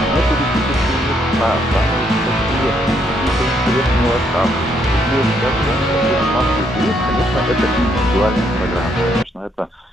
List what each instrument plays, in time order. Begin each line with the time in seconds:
Already playing: distorted electric guitar F#2 C#3 F#3, overdriven electric guitar D#5
0.15 picked electric bass B1, distorted electric guitar B2 F#3 B3, kick, open hi-hat
0.36 picked electric bass B1
0.54 picked electric bass B1, distorted electric guitar B2 F#3 B3, snare, open hi-hat
0.74 picked electric bass E1, distorted electric guitar E2 B2 E3, kick, crash
0.94 picked electric bass E1, distorted electric guitar E2 B2 E3
1.13 picked electric bass E1
1.32 picked electric bass E1, distorted electric guitar E2 B2 E3, snare, open hi-hat
1.51 picked electric bass E1, distorted electric guitar E2 B2 E3
1.71 picked electric bass A1, distorted electric guitar A2 E3 A3, kick, open hi-hat
1.90 picked electric bass A1
2.09 picked electric bass A1, distorted electric guitar A2 E3 A3, snare, open hi-hat
2.29 picked electric bass A1, distorted electric guitar A2 E3 A3
2.39 kick
2.48 picked electric bass F#1, distorted electric guitar F#2 C#3 F#3, kick, open hi-hat
2.70 picked electric bass F#1
2.87 picked electric bass F#1, distorted electric guitar F#2 C#3 F#3, snare, open hi-hat
3.06 picked electric bass F#1, distorted electric guitar F#2 C#3 F#3
3.26 picked electric bass B1, distorted electric guitar B2 F#3 B3, kick, crash
3.47 picked electric bass B1
3.66 picked electric bass B1, distorted electric guitar B2 F#3 B3, snare, open hi-hat
3.86 picked electric bass E1, distorted electric guitar E2 B2 E3, kick
4.05 picked electric bass E1, distorted electric guitar E2 B2 E3, open hi-hat
4.26 picked electric bass E1
4.44 picked electric bass E1, distorted electric guitar E2 B2 E3, snare, open hi-hat
4.64 picked electric bass E1, distorted electric guitar E2 B2 E3
4.83 picked electric bass A1, distorted electric guitar A2 E3 A3, kick, open hi-hat
5.04 picked electric bass A1
5.23 picked electric bass A1, distorted electric guitar A2 E3 A3, snare, open hi-hat
5.42 picked electric bass G#1, distorted electric guitar A2 E3 A3
5.53 kick
5.61 picked electric bass F#1, distorted electric guitar F#2 C#3 F#3, kick, open hi-hat
5.81 picked electric bass F#1, overdriven electric guitar C#4 C#5
6.00 picked electric bass F#1, distorted electric guitar F#2 C#3 F#3, snare
6.17 picked electric bass F#1, distorted electric guitar F#2, overdriven electric guitar D#4 D#5, snare
6.21 distorted electric guitar C#3 F#3
6.40 picked electric bass B1, distorted electric guitar B2 F#3 B3, kick, open hi-hat
6.60 picked electric bass B1, distorted electric guitar B2 F#3
6.75 overdriven electric guitar F#5
6.79 picked electric bass F#2, distorted electric guitar B2 F#3, overdriven electric guitar F#4, snare, open hi-hat
7.00 picked electric bass B1, distorted electric guitar B2 F#3
7.09 kick
7.14 overdriven electric guitar F#5
7.19 picked electric bass B1, distorted electric guitar B2 F#3, overdriven electric guitar F#4, kick, open hi-hat
7.33 overdriven electric guitar D#5
7.37 picked electric bass B1, distorted electric guitar B2 F#3 B3, overdriven electric guitar D#4
7.58 picked electric bass B1, distorted electric guitar B2 F#3 B3, snare, open hi-hat
7.73 overdriven electric guitar C#4 C#5
7.78 picked electric bass E2, distorted electric guitar B2 F#3, kick
7.95 picked electric bass B1, distorted electric guitar B2 F#3, overdriven electric guitar B3 B4, kick, open hi-hat
8.00 distorted electric guitar B3
8.18 distorted electric guitar B2 F#3
8.36 picked electric bass B1, distorted electric guitar B2 F#3, snare, open hi-hat
8.57 picked electric bass B1, distorted electric guitar B2 F#3
8.66 kick
8.76 picked electric bass E2, distorted electric guitar B2 F#3, kick, open hi-hat
8.95 picked electric bass B1, distorted electric guitar B2 F#3 B3, overdriven electric guitar A#3 A#4
9.15 picked electric bass B1, distorted electric guitar B2 F#3 B3, snare, open hi-hat